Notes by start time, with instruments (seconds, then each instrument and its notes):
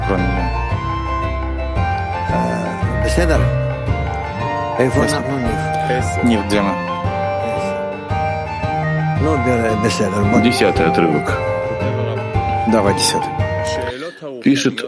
Already playing: upright bass A#1
0.00 bouzouki A#2 D3 A#3 F4, accordion G5, flute G5
0.17 upright bass A#1, bouzouki A#2 D3 A#3 F4, accordion G5, flute G5, bodhran
0.37 flute A5, accordion A5, bodhran
0.53 bouzouki D3 A#3 F4, flute A#5
0.69 upright bass C2, bouzouki G2 E3 C4 E4, accordion C6, flute C6, bodhran
0.90 bodhran
1.05 bouzouki G2 E3 C4 E4, bodhran
1.22 upright bass C2, bouzouki G2 E3 C4 E4, bodhran
1.43 bodhran
1.58 bouzouki E3 C4 E4, bodhran
1.75 upright bass F2, bouzouki A2 G3 C4 F4, flute G5, accordion G5, bodhran
1.95 bodhran
2.07 flute G5
2.11 bouzouki A2 G3 C4 F4, accordion A5, flute A5, bodhran
2.23 accordion G5
2.28 bouzouki A2 G3 C4 F4, upright bass F3, accordion A5, flute A5, bodhran
2.50 bodhran
2.59 flute A5
2.64 bouzouki G3 C4 F4, accordion G5, flute G5, bodhran
2.81 upright bass C2, bouzouki G2 D#3 C4, accordion D#5, flute D#5, bodhran
3.02 bodhran
3.16 bouzouki G2 D#3 C4 D4, bodhran
3.34 bouzouki G2 D#3 C4 D4, upright bass C3, bodhran
3.54 bodhran
3.70 bouzouki D#3 C4 D4, bodhran
3.86 upright bass D2, bouzouki G2 D3 A#3 F4, flute F5, accordion F5, bodhran
4.06 flute G5, bodhran
4.22 bouzouki G2 D3 A#3 F4, flute A5, accordion A5, bodhran
4.38 bouzouki G2 D3 A#3 F4, upright bass D3, flute A#5, accordion A#5, bodhran
4.60 bodhran
4.72 bouzouki F4, flute G5 A5, accordion G5, bodhran
4.78 bouzouki D3 A#3
4.87 flute D#5, accordion F5
4.92 upright bass D#2, bouzouki G2 D#3 A#3 D#4, accordion D#5, bodhran
5.13 bodhran
5.26 bouzouki G2 D#3, flute F5, accordion F5
5.30 bouzouki A#3 D#4, bodhran
5.43 bouzouki G2 D#3 A#3 D#4, flute G5, accordion G5, bodhran
5.47 upright bass D#3
5.82 bouzouki D#3 A#3 D#4, bodhran
5.96 upright bass F2, bouzouki A2 F3, accordion F5, flute G5, bodhran
6.00 bouzouki C4 F4, flute F5
6.19 bodhran
6.33 bouzouki A2 F3 C4 F4, flute A5, accordion A5, bodhran
6.45 flute A#5, accordion A#5
6.50 bouzouki A2 F3 C4 F4, upright bass F3, flute A5, accordion A5, bodhran
6.71 bodhran
6.86 bouzouki F3 C4 F4, accordion C6, flute C6, bodhran
7.04 bouzouki G2 D3 A#3 D4, upright bass G2, flute G5, accordion G5, bodhran
7.23 bodhran
7.39 bouzouki G2 D3 A#3 D4, bodhran
7.56 bouzouki G2 D3 A#3 D4, upright bass G3, bodhran
7.77 bodhran
7.92 bouzouki D3 A#3 D4, bodhran
8.09 upright bass D#2, bouzouki G2 D#3 A#3 D#4, accordion G5, flute G5, bodhran
8.29 bodhran
8.44 bouzouki G2 D#3 A#3 D#4, accordion A5, flute A5, bodhran
8.59 bouzouki D#4, accordion G5 A5
8.63 bouzouki G2 D#3 A#3, upright bass D#3, flute G5, bodhran
8.77 accordion F5
8.81 accordion D#5, flute D#5, bodhran
8.98 bouzouki A#3 D#4, accordion G5, flute G5, bodhran
9.02 bouzouki D#3
9.15 upright bass F2, bouzouki A2 F3 C4 F4, accordion F5, flute F5, bodhran
9.37 bodhran
9.51 bouzouki A2 F3 C4 F4
9.69 bouzouki A2 F3 C4 F4, upright bass F3, bodhran
9.90 bodhran
10.05 bouzouki F3 C4 F4, bodhran
10.22 upright bass F2, bouzouki C3 F3 A3 G4, flute F5, bodhran
10.42 bodhran
10.57 bouzouki C3 F3 A3 G4, flute G5, bodhran
10.75 bouzouki C3 F3 A3 G4, upright bass F3, flute G5, bodhran
10.95 bodhran
11.10 bouzouki F3 A3 G4, flute F5, bodhran
11.27 upright bass A1, bouzouki C3 G3 D#4 A4, flute C5, bodhran
11.48 bodhran
11.62 bouzouki C3 G3 D#4 A4, bodhran
11.80 upright bass A2, bouzouki C3 G3 D#4 A4, bodhran
12.01 bodhran
12.16 bouzouki G3 D#4 A4, bodhran
12.33 upright bass D2, bouzouki G2 D3 F4 A#4, flute G5, bodhran
12.53 bodhran
12.69 bouzouki G2 D3 F4 A#4, flute A5, bodhran
12.86 bouzouki G2 D3 F4 A#4, upright bass D3, flute A5, bodhran
13.06 bodhran
13.21 bouzouki D3 F4 A#4, flute G5, bodhran
13.39 upright bass D#2, bouzouki G2 A#3 D#4 A#4, flute D#5, bodhran
13.59 bodhran
13.75 bouzouki G2 A#3 D#4 A#4, bodhran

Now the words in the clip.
кроме нее. Нив, где мы? Десятый отрывок. Давай десятый. Пишет